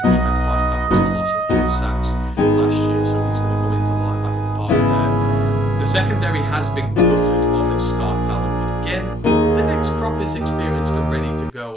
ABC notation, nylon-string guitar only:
X:1
M:4/4
L:1/8
Q:1/4=104
K:B
V:1 name="Nylon-string guitar"
[B,,F,B,DF] z2 [B,,F,B,DF] z [B,,F,B,DF] z2 | [K:G#m] [D,G,B,DG]8 | [C,E,G,B,E]8 | [^E,G,=D^E]8 |
[D,A,DG]4 z4 |]